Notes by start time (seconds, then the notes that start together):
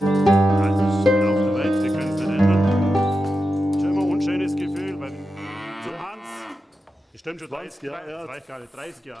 Already playing: G2 D3 G3 G4 A4
0.06 D4
0.26 G2 G4
0.50 D#4
0.79 G3
1.06 D#4 C5
1.36 G3
1.64 D#4
1.94 D#3
2.25 G3
2.39 G2
2.53 D3
2.64 B3 D#4
2.82 D4
2.95 G4